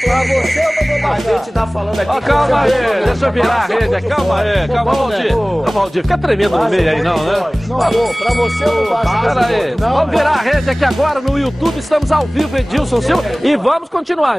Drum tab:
CC |--------|--------|--------|--------|
RD |--------|--------|--------|--------|
HH |x-xxx-xx|x-xxx-xx|x-xxx-xx|x-xxx-xx|
SD |--o---o-|--o---o-|--o---o-|--o---o-|
BD |o---o---|o---o---|o---o---|o---o---|

CC |--------|--------|--------|x-------|
RD |--------|--------|--------|-xxxxxxx|
HH |x-xxx-xx|x-xxx-xx|x-xxx-x-|--------|
SD |--o---o-|--o---o-|--o---oo|--o---o-|
BD |o---o---|o---o---|o---o---|o---o---|

CC |--------|
RD |xxxxxxxx|
HH |--------|
SD |--o---o-|
BD |o--oo---|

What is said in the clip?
você não vou A gente tá falando aqui... Ó, que calma aí, deixa eu virar a rede. de Calma aí, calma, né? Valdir. Ô. Ô, Valdir, fica tremendo no meio aí, não, né? Não vou. Pra você eu não baixo. Pera aí, vamos virar a rede aqui agora no YouTube. Estamos ao vivo, Edilson Silva. E vamos continuar.